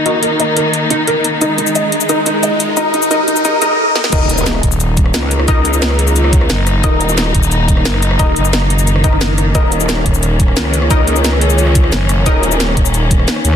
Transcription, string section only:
0.00 3.75 D#3 medium
0.00 1.39 A#3 medium
0.00 3.75 D#4 medium
1.41 3.76 G#3 medium
4.12 13.55 D#3 medium
4.12 13.55 A#3 medium
4.12 9.53 D#4 medium
9.55 13.55 C#4 medium

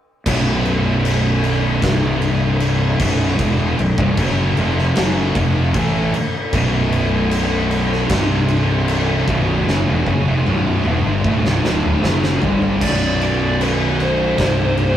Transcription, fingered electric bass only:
0.26 1.79 B0 medium
1.82 2.96 C1 loud
3.00 3.37 B0 medium
3.39 3.76 E1 loud
3.79 3.97 B0 medium
3.98 4.17 C1 loud
4.18 4.54 F#1 loud
4.58 4.94 F1 loud
4.97 5.33 F#1 medium
5.36 5.72 F1 medium
5.74 6.11 A1 loud
6.15 muted fingered electric bass stroke soft
6.53 8.06 B0 medium
8.10 9.24 C1 loud
9.28 9.65 B0 loud
9.69 9.86 F#1 loud
9.89 10.06 E1 loud
10.07 10.25 F#1 loud
10.28 10.45 F1 loud
10.48 10.84 B0 medium
10.87 11.04 E1 loud
11.06 11.24 G1 loud
11.24 11.43 D1 loud
11.46 11.63 C1 loud
11.65 12.01 D1 medium
12.04 12.40 F#1 medium
12.44 12.80 G1 medium
12.82 14.35 B0 medium
14.39 14.97 C1 loud

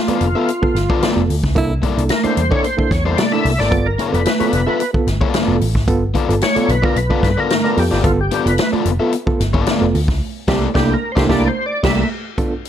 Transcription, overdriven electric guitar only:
0.08 0.26 B3 medium
0.08 0.26 F4 medium
0.08 0.25 A4 medium
0.08 0.25 D5 medium
0.35 0.49 B3 medium
0.35 0.49 F4 medium
0.35 0.48 A4 medium
0.35 0.48 E5 medium
0.90 1.01 B3 medium
0.90 1.02 F4 medium
0.90 1.02 A4 medium
0.90 1.02 D5 medium
1.02 1.20 B3 medium
1.02 1.20 F4 medium
1.02 1.20 A4 medium
1.02 1.21 D5 medium
1.82 2.00 A#3 medium
1.82 2.01 E4 medium
1.82 2.01 A4 medium
1.82 2.01 D5 loud
2.24 2.42 A#3 medium
2.24 2.41 E4 medium
2.24 2.41 A4 medium
2.24 2.41 D5 medium
2.51 2.65 A#3 medium
2.51 2.64 E4 medium
2.51 2.64 A4 medium
2.51 2.64 D5 medium
3.06 3.23 A#3 medium
3.06 3.23 E4 medium
3.06 3.22 A4 medium
3.06 3.22 D5 medium
3.32 3.50 A#3 medium
3.32 3.49 E4 medium
3.32 3.49 A4 medium
3.32 3.49 D5 medium
3.59 3.72 A#3 medium
3.59 3.72 E4 medium
3.59 3.72 A4 medium
3.59 3.72 D5 medium
3.99 4.19 B3 medium
3.99 4.20 F4 medium
3.99 4.20 A4 medium
3.99 4.20 D5 medium
4.40 4.61 B3 medium
4.40 4.61 F4 medium
4.40 4.60 A4 medium
4.40 4.60 D5 medium
4.67 4.81 B3 medium
4.67 4.80 F4 medium
4.67 4.80 A4 medium
4.67 4.80 E5 medium
5.21 5.32 B3 medium
5.21 5.33 F4 medium
5.21 5.34 A4 medium
5.21 5.34 D5 medium
5.33 5.54 B3 medium
5.33 5.55 F4 medium
5.33 5.55 A4 medium
5.33 5.55 D5 medium
6.14 6.32 B3 medium
6.14 6.33 F4 medium
6.14 6.33 A4 medium
6.14 6.33 D5 medium
6.55 6.74 B3 medium
6.55 6.73 F4 medium
6.55 6.73 A4 medium
6.55 6.72 D5 medium
6.82 6.97 B3 medium
6.82 6.96 F4 medium
6.82 6.96 A4 medium
6.82 6.95 D5 medium
7.10 7.28 B3 medium
7.10 7.28 F4 medium
7.10 7.27 A4 loud
7.10 7.27 D5 medium
7.37 7.51 B3 medium
7.37 7.51 F4 medium
7.37 7.50 A4 medium
7.37 7.50 D5 medium
7.64 7.82 B3 medium
7.64 7.81 F4 medium
7.64 7.81 A4 medium
7.64 7.81 D5 medium
7.91 8.05 B3 medium
7.91 8.04 F4 medium
7.91 8.04 A4 medium
7.91 8.04 D5 medium
8.32 8.49 B3 medium
8.32 8.50 F4 medium
8.32 8.50 A4 medium
8.32 8.50 D5 medium
8.73 8.90 B3 medium
8.73 8.90 F4 medium
8.73 8.90 A4 medium
8.73 8.89 D5 medium
9.00 9.13 B3 soft
9.00 9.13 F4 medium
9.00 9.13 A4 medium
9.00 9.12 E5 medium
9.53 9.65 B3 medium
9.53 9.65 F4 medium
9.53 9.66 A4 medium
9.53 9.66 D5 medium
9.66 9.84 B3 medium
9.66 9.84 F4 medium
9.66 9.85 A4 medium
9.66 9.85 D5 medium
10.48 10.67 A#3 loud
10.48 10.67 E4 loud
10.48 10.68 A4 loud
10.48 10.68 D5 loud
10.74 10.94 A#3 loud
10.74 10.94 E4 loud
10.74 10.94 A4 loud
10.74 10.93 D5 loud
11.16 11.28 A#3 loud
11.16 11.27 E4 loud
11.16 11.27 A4 loud
11.16 11.27 D5 medium
11.29 11.49 A#3 loud
11.29 11.49 E4 loud
11.29 11.49 A4 medium
11.29 11.48 D5 medium
11.84 12.03 A#3 loud
11.84 12.03 E4 loud
11.84 12.03 A4 loud
11.84 12.02 D5 loud

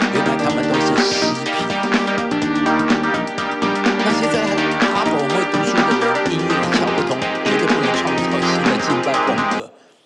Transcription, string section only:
0.00 2.38 D#3 medium
0.00 6.22 A#3 medium
0.00 9.60 G4 medium
2.42 6.22 D4 medium
6.26 9.60 D#3 medium
6.26 9.60 F3 medium
6.26 9.60 C4 medium
6.26 9.60 G#4 medium

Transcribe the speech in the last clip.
原来他们都是嬉皮。那些在哈佛会读书的人，音乐一窍不通，绝对不能创造新的敬拜风格。